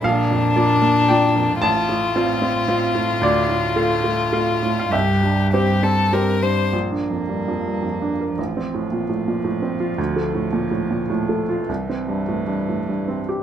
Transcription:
X:1
M:3/4
L:1/16
Q:1/4=110
K:F
V:1 name="Violin"
D12 | F12- | F12 | G4 G2 A2 B2 c2 |
z12 | z12 | z12 | z12 |]
V:2 name="Upright piano"
f8 g4 | a8 z4 | d8- d3 f | e8 z4 |
z12 | z12 | z12 | z12 |]
V:3 name="Upright piano"
B,,,2 F,,2 [B,Fd]2 B,2 [B,Fd]2 F,,2 | A,,,2 A,,2 [CFf]2 C2 [CFf]2 A,,2 | D,,2 A,,2 [A,Ff]2 A,2 [A,Ff]2 A,,2 | C,,2 G,,2 [CGc]2 C2 [CGc]2 G,,2 |
(3B,,,2 D2 F,,2 (3G,,2 F,,2 G,,2 (3F,,2 D2 B2 | (3A,,,2 C2 A,,2 (3B,,2 A,,2 B,,2 (3A,,2 C2 F2 | (3D,,2 A,2 A,,2 (3B,,2 A,,2 B,,2 (3A,,2 A,2 F2 | (3C,,2 C2 G,,2 (3A,,2 G,,2 A,,2 (3G,,2 C2 G2 |]
V:4 name="Cello" clef=bass
B,,12 | A,,12- | A,,12 | G,,8- G,,2 z2 |
B,12 | F,12- | F,12 | E,8- E,2 z2 |]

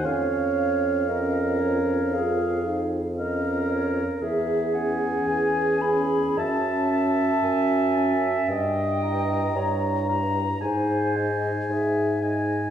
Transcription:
X:1
M:4/4
L:1/8
Q:1/4=57
K:Db
V:1 name="Oboe"
f4- f z f2 | [K:C#m] z g2 g a a2 a | z _b2 b g g2 g |]
V:2 name="Flute"
f2 e d f2 e d | [K:C#m] e f g b a2 g2 | =g2 _b b ^g d e d |]
V:3 name="Clarinet"
d2 B2 A z B2 | [K:C#m] G4 e4 | d2 _d z ^B2 G z |]
V:4 name="French horn"
D2 D2 F E D2 | [K:C#m] z C2 C C C2 C | z E2 E D D2 D |]
V:5 name="Bassoon" clef=bass
F,,8 | [K:C#m] E,,2 E,,2 F,,2 F,,2 | =G,,2 G,,2 ^G,,2 G,,2 |]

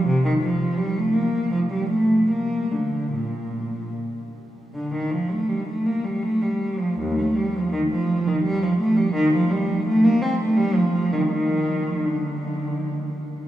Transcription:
X:1
M:3/4
L:1/16
Q:1/4=81
K:Bb
V:1 name="Cello" clef=bass
C, E, F,2 G, A, B,2 F, G, A,2 | B,2 D,2 B,,4 z4 | [K:Gm] D, E, F, A, G, A, B, G, A, G,2 F, | E,, A, G, F, E, F,2 E, G, F, A, G, |
E, F, G,2 A, B, C A, G, F,2 E, | E,4 D,6 z2 |]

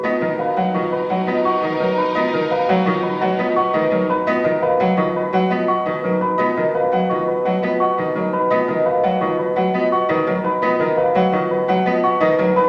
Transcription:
X:1
M:6/4
L:1/8
Q:1/4=170
K:Blyd
V:1 name="Celesta"
z2 e z c' z2 d c' z2 b | z2 e z c' z2 d c' z2 b | z d e z c' z2 d c' z2 b | z d e z c' z2 d c' z2 b |
z d e z c' z2 d c' z2 b | z d e z c' z2 d c' z2 b |]
V:2 name="Grand piano"
d A B f d B f d f d A B | d A B f d B f d f d A B | d A B f d B f d f d A B | d A B f d B f d f d A B |
d A B f d B f d f d A B | d A B f d B f d f d A B |]
V:3 name="Violin section"
[DA]12- | [DA]8- [DA]3 z | z12 | z12 |
z12 | z12 |]
V:4 name="Vibraphone"
E A z2 E z2 E z B D z | E A z F E z F E z B D z | E A z F E z F E z B D z | E A z F E z F E z B D z |
E A z F E z F E z B D z | E A z F E z F E z B D z |]
V:5 name="Cello" clef=bass
B, D, z F, D, z F, B, z D, F, z | B, D, z F, D, z F, B, z D, F, z | B, D, z F, D, z F, B, z D, F, z | B, D, z F, D, z F, B, z D, F, z |
B, D, z F, D, z F, B, z D, F, z | B, D, z F, D, z F, B, z D, F, z |]
V:6 name="Bassoon" clef=bass
B,,12- | B,,12- | B,,12- | B,,12- |
B,,12- | B,,12 |]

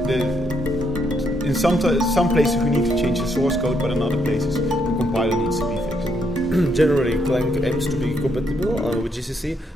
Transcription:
X:1
M:12/8
L:1/8
Q:3/8=133
K:Fmix
V:1 name="Kalimba"
[Fe] c3 A2 D c3 D c- | c a f2 f2 F e3 z e- | e c A2 A2 B a3 B a- | a d c2 G3 z3 G B- |
B B A2 E,3 z3 E G |]
V:2 name="Kalimba" clef=bass
D,2 z D,2 D,2 z D2 A,2 | B,2 z B,2 B, z2 F,2 C2 | D,2 z D,2 D, z2 B,2 F2 | F,2 z F,2 F,2 z F2 C2 |
D,2 z D,2 D,2 z D2 A,2 |]
V:3 name="Kalimba"
F z2 D3 D D3 D2- | D z2 B3 B F3 F2- | F z2 D3 D B3 B2- | B z2 F3 F3 z A2 |
G2 z D3 D3 z F2 |]
V:4 name="Kalimba"
C D,2 z D2 A,2 z A,2 A,- | A, B,2 z B2 F z2 F,2 C- | C D,2 z D2 A, z2 B,2 F- | F F,2 z F2 C2 z C2 C- |
C D,2 z D2 A,2 z A,2 A, |]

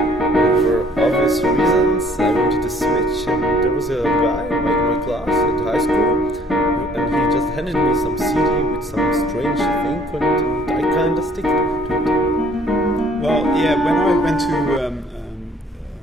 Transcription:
X:1
M:4/4
L:1/8
Q:1/4=195
K:Ebm
V:1 name="Clean electric guitar"
z [EGB] [EGB] z3 [EGd] [EGd] | z [EGB] [EGB] z3 [EGA] [EGB] | z2 [EGB] z2 [EGB] [EGB] z | z2 [=DFB] z2 [DFB] [DFB] z |
z2 [EGB] z2 [EGB] [EGB] z | z2 [=DFB] z2 [DFB] [DFB] z | z2 [EGB] z2 [EGA] [EGB] z | z2 [=DFB] z2 [DFB] [DFA] z |
z2 [EGB] z2 [EGA] [EGB] z | z2 [EGB] z2 [EGB] [EGB] z | z2 [EGB] z3 [EGA] [EGB] | z2 [=DFB] z3 [DFB] [DFB] |]
V:2 name="Clarinet"
z8 | z8 | z8 | z8 |
z8 | z8 | z8 | z8 |
z8 | z8 | B, B, A, A, B,2 B, D | =D3 F D3 z |]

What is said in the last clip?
but then for obvious reasons, I wanted to switch, and there was a guy in my in my class at high school, who- and he just handed me some CD with some strange thing on it, and I kind of stick to it. Well, yeah, when I went to um, um,